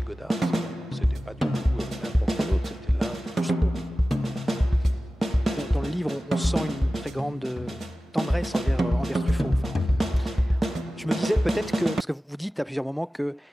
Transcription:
0.30 snare
0.41 hi-hat pedal, high tom
0.53 snare
0.91 mid tom
1.04 kick
1.15 hi-hat pedal
1.41 mid tom
1.54 snare
1.66 kick
1.79 snare
1.91 snare, hi-hat pedal
2.03 snare
2.15 kick
2.28 snare
2.39 snare
2.52 kick
2.64 snare, hi-hat pedal
2.89 kick
3.01 snare
3.13 snare
3.26 snare
3.37 hi-hat pedal, high tom
3.49 high tom
3.62 kick
3.74 snare
3.99 kick
4.11 hi-hat pedal, mid tom
4.24 snare
4.36 snare
4.48 snare
4.61 kick
4.73 kick
4.85 kick, hi-hat pedal
5.21 snare
5.34 kick
5.46 snare
5.58 snare, hi-hat pedal
5.71 kick
5.83 snare
6.08 snare
6.31 hi-hat pedal, high tom
6.44 kick
6.56 snare
6.68 snare
6.82 kick
6.94 snare
7.06 hi-hat pedal
7.19 mid tom
7.44 snare
7.56 floor tom
7.68 snare
7.80 snare, hi-hat pedal
8.18 snare
8.30 kick
8.43 snare
8.54 snare, hi-hat pedal
8.67 kick
8.79 high tom
8.92 kick
9.03 snare
9.15 high tom
9.27 kick, hi-hat pedal
9.40 mid tom
9.52 kick
9.64 snare
9.75 floor tom
9.89 kick
10.00 snare, hi-hat pedal
10.14 kick
10.26 snare
10.38 kick
10.50 kick
10.62 snare
10.75 hi-hat pedal, high tom
11.11 snare
11.23 snare
11.36 kick
11.49 snare, hi-hat pedal
11.61 snare
11.73 snare
11.86 snare

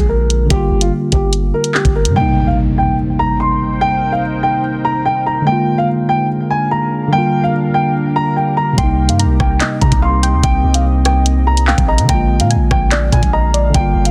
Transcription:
Already playing: D3 G#3 A#3 F4
0.00 A#1
0.09 A#4
0.30 closed hi-hat
0.45 D3 G3
0.50 G1 A#3 G4, kick, closed hi-hat
0.56 F4
0.71 G1
0.81 F4, closed hi-hat
1.12 G1 G4, kick, closed hi-hat
1.33 closed hi-hat
1.54 A#4
1.64 closed hi-hat
1.74 G4, clap
1.85 G1, kick, closed hi-hat
1.96 A#4
2.05 G2, closed hi-hat
2.11 C3 G3
2.16 A#3 D#4 A#4 C5 G5, impact
2.21 D#4
2.47 F5
2.78 G5
3.19 A#5
3.40 C6
3.81 G5
4.12 F5
4.43 G5
4.85 A#5
5.05 G5
5.26 A#5
5.42 D3 G#3
5.47 A#3 D4 G#4 A#4 F5 G5
5.52 F4
5.78 F5
6.09 G5
6.50 G#5
6.71 A#5
7.07 D3 G3
7.12 A#3 G4 G5
7.18 F4
7.44 F5
7.74 G5
8.16 A#5
8.36 G5
8.57 A#5
8.73 C3 G3
8.78 C2 A#3 C4 D#5 G5 C6, kick, closed hi-hat
8.83 D#4
9.09 G2 F5, closed hi-hat
9.19 A#5, closed hi-hat
9.25 C2
9.40 C2 G5, kick, cross-stick
9.60 D#5, clap, closed hi-hat
9.81 C3 A#5, kick, closed hi-hat
9.92 C2, kick, closed hi-hat
10.02 F5 C6
10.23 G5, closed hi-hat
10.33 D#2
10.43 C2 G5, kick, closed hi-hat
10.64 C2
10.74 F5, closed hi-hat
11.05 G5, cross-stick, closed hi-hat
11.26 closed hi-hat
11.47 A#5
11.57 closed hi-hat
11.67 F5 G5, clap
11.78 A#1, kick, closed hi-hat
11.88 D#5 A#5
11.98 C3, closed hi-hat
12.04 D3 G#3
12.09 A#1 A#3 D4 G#4 F5 G5 A#5, kick, closed hi-hat
12.14 F4
12.40 A#2 F5, closed hi-hat
12.50 G#5, closed hi-hat
12.56 A#1
12.71 A#1 G5, kick, cross-stick
12.91 D5, clap, closed hi-hat
13.12 A#2 G#5, kick, closed hi-hat
13.23 A#1, kick, closed hi-hat
13.33 D#5 A#5
13.54 D5, closed hi-hat
13.69 D3 G3
13.74 G1 A#3 G4 G5, kick, closed hi-hat
13.80 F4
13.95 G1
14.05 F5, closed hi-hat

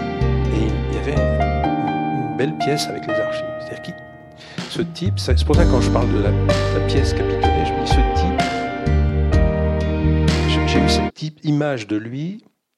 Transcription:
Already playing: D#2 C3 D#3 F3 G3 A#3 C4 D4 G4 C5 F5 G5
0.21 C2 A#3
0.45 C5
0.69 G4
0.93 A#3
1.15 D2 C5 D#5
1.40 G4 F5
1.64 D#3 A#3 D4 G5
1.88 G5
2.60 F5
3.09 D#5
4.58 snare
4.81 high tom
5.06 mid tom
5.30 floor tom
5.54 G1 G2 G3 A#3 D4 G4, kick, floor tom, crash
6.02 D4
6.26 G1
6.49 G4 D5, snare
6.97 D4, floor tom
7.43 C4 G4 G5, floor tom
7.90 A#3 G5, kick
8.16 floor tom
8.38 D4 F5, snare
8.86 D2 G4, floor tom
9.09 floor tom
9.32 D#2 D#3 G3 A#3 D#4 A#4 D#5, kick, floor tom
9.80 D#4
10.04 D#2
10.27 F4 G4, snare
10.74 G3 A#3 D#4, floor tom

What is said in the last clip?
Et il y avait une, belle pièce avec les archives. C'est-à-dire ce type, c'est pour ça que quand je parle de la, la pièce capitonnée, je me dis ce type, j'ai eu cette image de lui